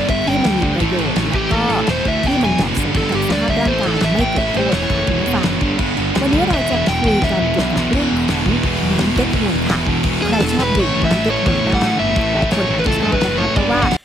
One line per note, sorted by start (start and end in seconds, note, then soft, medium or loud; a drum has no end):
0.08 0.20 G1 medium
0.08 0.24 G2 medium
0.08 0.26 D3 loud
0.08 0.26 G3 loud
0.08 0.27 E5 loud
0.08 kick loud
0.08 crash medium
0.26 0.38 G1 medium
0.26 0.42 G2 medium
0.26 0.43 D3 medium
0.26 0.44 G3 medium
0.26 0.79 G5 medium
0.26 crash medium
0.43 0.56 D2 medium
0.43 0.60 G2 medium
0.43 0.60 D3 loud
0.43 0.61 G3 loud
0.43 snare loud
0.43 crash medium
0.61 0.73 D2 medium
0.61 0.78 G2 medium
0.61 0.78 D3 medium
0.61 0.79 G3 medium
0.61 kick medium
0.61 crash medium
0.79 0.91 A1 medium
0.79 0.96 A2 medium
0.79 0.97 E3 medium
0.79 0.97 A3 loud
0.79 kick loud
0.79 crash medium
0.97 1.09 A1 medium
0.97 1.14 A2 medium
0.97 1.15 E3 medium
0.97 1.15 A3 loud
0.97 crash medium
1.15 1.27 A1 loud
1.15 1.32 A2 medium
1.15 1.33 E3 medium
1.15 1.33 A3 medium
1.15 snare loud
1.15 crash medium
1.33 1.45 A1 medium
1.33 1.50 A2 medium
1.33 1.51 E3 medium
1.33 1.51 A3 medium
1.33 1.54 G4 medium
1.33 kick medium
1.33 crash medium
1.51 1.63 A1 medium
1.51 1.69 A2 loud
1.51 1.69 E3 loud
1.51 1.70 A3 loud
1.51 1.87 A4 medium
1.51 kick loud
1.51 crash medium
1.69 1.81 A1 medium
1.69 1.86 A2 medium
1.69 1.87 E3 medium
1.69 1.87 A3 medium
1.69 crash medium
1.87 1.99 E1 medium
1.87 2.04 A2 medium
1.87 2.04 E3 medium
1.87 2.05 A3 medium
1.87 2.06 C5 medium
1.87 snare loud
1.87 crash medium
2.05 2.17 D2 medium
2.05 2.22 A2 medium
2.05 2.22 E3 medium
2.05 2.23 A3 medium
2.05 2.27 E5 medium
2.05 kick medium
2.05 crash medium
2.23 2.35 E1 medium
2.23 2.42 E2 loud
2.23 2.42 B2 medium
2.23 2.43 E3 loud
2.23 2.42 G5 medium
2.23 kick loud
2.23 crash medium
2.41 2.52 E1 medium
2.41 2.59 E2 medium
2.41 2.60 B2 medium
2.41 2.61 E3 medium
2.41 2.60 G#5 loud
2.41 crash medium
2.58 2.70 F#1 medium
2.58 2.77 E2 medium
2.58 2.77 B2 medium
2.58 2.77 E3 loud
2.58 snare loud
2.58 crash medium
2.77 2.88 G1 medium
2.77 2.94 G2 medium
2.77 2.95 D3 loud
2.77 2.96 G3 loud
2.77 kick medium
2.77 crash medium
2.94 3.06 G1 medium
2.94 3.11 G2 loud
2.94 3.12 D3 loud
2.94 3.12 G3 medium
2.94 3.15 A4 loud
2.94 kick loud
2.94 crash medium
3.12 3.24 G1 medium
3.12 3.29 G2 medium
3.12 3.30 D3 medium
3.12 3.31 G3 loud
3.12 3.31 G4 medium
3.12 crash medium
3.29 3.41 D2 medium
3.29 3.48 G2 medium
3.29 3.49 D3 medium
3.29 3.49 G3 loud
3.29 3.49 D5 loud
3.29 snare loud
3.29 crash medium
3.48 3.59 D2 medium
3.48 3.66 G2 medium
3.48 3.66 D3 medium
3.48 3.66 G3 loud
3.48 3.67 E5 loud
3.48 kick medium
3.48 crash medium
3.65 3.77 A1 medium
3.65 3.84 A2 medium
3.65 3.85 E3 loud
3.65 3.85 A3 loud
3.65 3.84 C5 medium
3.65 kick loud
3.65 crash medium
3.83 3.95 A1 medium
3.83 4.01 A2 medium
3.83 4.02 E3 medium
3.83 4.03 A3 loud
3.83 4.03 A4 loud
3.83 crash medium
4.00 4.13 A1 loud
4.00 4.18 A2 medium
4.00 4.19 E3 medium
4.00 4.20 A3 medium
4.00 4.21 E5 medium
4.00 snare loud
4.00 crash medium
4.18 4.30 A1 medium
4.18 4.36 A2 medium
4.18 4.37 E3 loud
4.18 4.37 A3 medium
4.18 4.38 G5 medium
4.18 kick medium
4.18 crash medium
4.36 4.48 A1 medium
4.36 4.54 A2 loud
4.36 4.54 E3 loud
4.36 4.55 A3 loud
4.36 4.55 E5 medium
4.36 kick loud
4.36 crash medium
4.54 4.66 A1 medium
4.54 4.72 A2 medium
4.54 4.72 E3 medium
4.54 4.73 A3 medium
4.54 4.73 C5 medium
4.54 crash medium
4.72 4.84 E1 loud
4.72 4.90 A2 medium
4.72 4.90 E3 loud
4.72 4.91 A3 loud
4.72 5.77 C#5 loud
4.72 snare loud
4.72 crash medium
4.90 5.02 F#1 medium
4.90 5.08 A2 medium
4.90 5.08 E3 loud
4.90 5.08 A3 medium
4.90 kick medium
4.90 crash medium
5.07 5.20 E1 medium
5.07 5.25 E2 loud
5.07 5.25 B2 loud
5.07 5.26 E3 loud
5.07 kick loud
5.07 crash medium
5.26 5.37 E1 medium
5.26 5.42 E2 medium
5.26 5.44 B2 loud
5.26 5.44 E3 loud
5.26 crash medium
5.43 5.55 F#1 medium
5.43 5.61 E2 medium
5.43 5.62 B2 medium
5.43 5.62 E3 medium
5.43 snare loud
5.43 crash medium
5.61 5.73 G1 medium
5.61 5.77 G2 medium
5.61 5.78 D3 loud
5.61 5.78 G3 loud
5.61 kick medium
5.61 crash medium
5.78 5.91 G1 medium
5.78 5.95 G2 loud
5.78 5.96 D3 loud
5.78 5.97 G3 loud
5.78 kick loud
5.78 crash medium
5.97 6.09 G1 medium
5.97 6.13 G2 medium
5.97 6.14 D3 medium
5.97 6.15 G3 loud
5.97 crash medium
6.14 6.27 D2 medium
6.14 6.32 G2 medium
6.14 6.33 D3 medium
6.14 6.33 G3 medium
6.14 snare loud
6.14 crash medium
6.33 6.44 D2 medium
6.33 6.50 G2 medium
6.33 6.50 D3 medium
6.33 6.51 G3 loud
6.33 kick medium
6.33 crash medium
6.50 6.62 E1 loud
6.50 6.68 E2 loud
6.50 6.69 B2 loud
6.50 6.70 E3 loud
6.50 6.87 E5 loud
6.50 kick loud
6.50 crash medium
6.69 6.81 E1 medium
6.69 6.85 E2 medium
6.69 6.86 B2 medium
6.69 6.87 E3 loud
6.69 crash medium
6.86 6.99 E1 medium
6.86 7.03 E2 medium
6.86 7.04 B2 medium
6.86 7.04 E3 medium
6.86 7.05 G5 loud
6.86 snare loud
6.86 crash medium
7.04 7.15 E1 medium
7.04 7.21 E2 medium
7.04 7.22 B2 medium
7.04 7.22 E3 medium
7.04 kick medium
7.04 crash medium
7.08 7.24 G5 medium
7.22 7.33 E1 medium
7.22 7.40 E2 loud
7.22 7.40 B2 loud
7.22 7.41 E3 medium
7.22 7.92 E5 loud
7.22 kick loud
7.22 snare medium
7.40 7.51 E1 medium
7.40 7.58 E2 loud
7.40 7.58 B2 medium
7.40 7.59 E3 loud
7.58 7.69 B1 medium
7.58 7.76 E2 medium
7.58 7.77 B2 loud
7.58 7.77 E3 loud
7.58 snare medium
7.75 7.86 B1 medium
7.75 7.93 E2 medium
7.75 7.94 B2 medium
7.75 7.94 E3 medium
7.75 snare medium
7.93 8.05 E1 medium
7.93 8.29 E2 loud
7.93 8.29 B2 loud
7.93 8.31 E3 loud
7.93 kick loud
7.93 crash loud
8.12 8.24 E1 medium
8.28 8.41 E1 loud
8.28 8.47 E2 medium
8.28 8.47 B2 medium
8.28 8.48 E3 medium
8.28 snare loud
8.28 open hi-hat medium
8.46 8.58 E1 medium
8.46 8.63 E2 medium
8.46 8.64 B2 loud
8.46 8.66 E3 loud
8.46 kick medium
8.63 8.76 E1 medium
8.63 8.99 E2 loud
8.63 8.99 B2 loud
8.63 9.01 E3 loud
8.63 kick loud
8.63 open hi-hat medium
8.82 8.94 E1 medium
8.98 9.12 E1 medium
8.98 9.15 E2 loud
8.98 9.17 B2 loud
8.98 9.18 E3 medium
8.98 snare loud
8.98 open hi-hat medium
9.16 9.29 E1 medium
9.16 9.33 E2 medium
9.16 9.33 B2 medium
9.16 9.34 E3 medium
9.16 kick medium
9.33 9.46 E1 medium
9.33 9.68 E2 loud
9.33 9.69 B2 loud
9.33 9.70 E3 loud
9.33 kick loud
9.33 open hi-hat medium
9.53 9.65 E1 medium
9.69 9.82 E1 loud
9.69 9.86 E2 medium
9.69 9.87 B2 medium
9.69 9.87 E3 loud
9.69 snare loud
9.69 open hi-hat medium
9.87 9.99 E1 medium
9.87 10.03 E2 medium
9.87 10.04 B2 loud
9.87 10.04 E3 loud
9.87 kick medium
10.03 10.16 E1 medium
10.03 10.39 E2 medium
10.03 10.40 B2 loud
10.03 10.40 E3 loud
10.03 kick loud
10.03 open hi-hat medium
10.22 10.35 E1 medium
10.22 10.31 G#4 medium
10.33 10.59 A4 medium
10.40 10.53 E1 medium
10.40 10.57 E2 medium
10.40 10.57 B2 medium
10.40 10.58 E3 loud
10.40 snare loud
10.40 open hi-hat medium
10.58 10.70 E1 medium
10.58 10.74 E2 medium
10.58 10.75 B2 medium
10.58 10.75 E3 medium
10.58 10.79 B4 medium
10.58 snare medium
10.75 10.87 A1 loud
10.75 10.92 A2 loud
10.75 10.93 E3 loud
10.75 10.94 A3 loud
10.75 kick loud
10.75 crash loud
10.75 crash medium
10.79 11.04 C#5 loud
10.93 11.06 A1 medium
10.93 11.11 A2 medium
10.93 11.12 E3 loud
10.93 11.12 A3 loud
11.02 11.30 E5 medium
11.02 kick medium
11.10 11.35 A1 loud
11.10 11.28 A2 loud
11.10 11.29 E3 loud
11.10 11.29 A3 loud
11.10 snare loud
11.10 crash medium
11.29 11.45 A2 medium
11.29 11.46 E3 loud
11.29 11.47 A3 loud
11.29 11.46 C#5 medium
11.46 11.58 E2 loud
11.46 11.63 A2 loud
11.46 11.63 E3 loud
11.46 11.64 A3 loud
11.46 11.71 C#5 loud
11.46 kick loud
11.46 crash medium
11.64 11.76 A1 medium
11.64 11.81 A2 loud
11.64 11.81 E3 loud
11.64 11.82 A3 loud
11.72 11.99 F#5 loud
11.72 kick medium
11.81 11.94 A2 medium
11.81 11.98 A2 loud
11.81 11.99 E3 loud
11.81 11.99 A3 loud
11.81 snare loud
11.81 crash medium
11.99 12.11 G1 medium
11.99 12.16 A2 medium
11.99 12.17 E3 medium
11.99 12.17 A3 medium
11.99 12.48 E5 loud
12.16 12.40 A1 medium
12.16 12.32 A2 loud
12.16 12.33 E3 loud
12.16 12.34 A3 loud
12.16 kick loud
12.16 crash medium
12.33 12.51 A2 medium
12.33 12.51 E3 loud
12.33 12.52 A3 loud
12.42 kick medium
12.51 12.63 A1 loud
12.51 12.69 A2 medium
12.51 12.69 E3 loud
12.51 12.69 A3 loud
12.51 12.77 C#5 medium
12.51 snare loud
12.51 crash medium
12.69 12.81 A1 loud
12.69 12.85 A2 medium
12.69 12.86 E3 medium
12.69 12.86 A3 medium
12.79 12.86 B4 medium
12.86 12.98 C#2 medium
12.86 13.02 A2 loud
12.86 13.03 E3 medium
12.86 13.04 A3 loud
12.86 13.01 A4 medium
12.86 kick loud
12.86 crash medium
13.03 13.17 G2 medium
13.03 13.19 A2 medium
13.03 13.20 E3 medium
13.03 13.21 A3 loud
13.03 13.12 A4 medium
13.12 13.40 B4 medium
13.12 kick medium
13.21 13.45 F#1 medium
13.21 13.37 A2 loud
13.21 13.38 E3 loud
13.21 13.39 A3 loud
13.21 snare loud
13.21 crash medium
13.38 13.55 A2 medium
13.38 13.56 E3 medium
13.38 13.56 A3 loud
13.38 13.56 C#5 loud
13.56 13.69 G1 loud
13.56 13.74 G2 loud
13.56 13.73 D3 loud
13.56 13.75 G3 loud
13.56 13.82 D5 loud
13.56 kick loud
13.56 crash medium
13.74 13.86 G1 medium
13.74 13.90 G2 loud
13.74 13.90 D3 medium
13.74 13.92 G3 loud
13.82 13.97 F#5 loud
13.82 kick loud
13.91 13.97 G1 loud
13.91 13.97 G2 loud
13.91 13.97 D3 medium
13.91 13.97 G3 loud
13.91 snare loud
13.91 crash medium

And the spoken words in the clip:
ที่มันมีประโยชน์ แล้วก็ที่มันเหมาะสมกับสภาพร่างกายไม่เกิดโทษนะคะ คุณผู้ฟังวันนี้เราจะคุยกันเกี่ยวกับเรื่องของน้ำเก๊กฮวยค่ะใครชอบดื่มน้ำเก๊กฮวยบ้างหลายคนอาจจะชอบนะคะ เพราะว่า